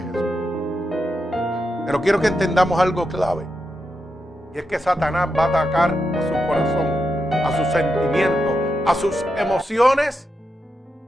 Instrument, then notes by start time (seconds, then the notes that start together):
grand piano
Already playing: F2
0.14 F3 G#4 C5
0.54 D#4
0.91 F4 B4 D#5
1.33 A#2 A#4 F5
1.78 D#4 F4
2.17 D#2 F#3 G#3 C#4 D#5
2.22 F4 A#4
4.97 D#2
5.35 A#4 C#5
5.77 F#3 A#3 D#4 F4
6.14 B4 D#5
6.34 D#5 F#5
6.53 D#2 G#3 A#3 C#4 F4 C#5 F5
7.31 D#2 D#5 F#5
7.53 C#5 F5
7.73 B4 D#5
7.94 G#4 B4
8.13 G#3 A#3 C#4 F#4 A#4 C#5
9.11 A#4 D5
9.27 E5
9.39 F5
9.48 G5
9.57 A5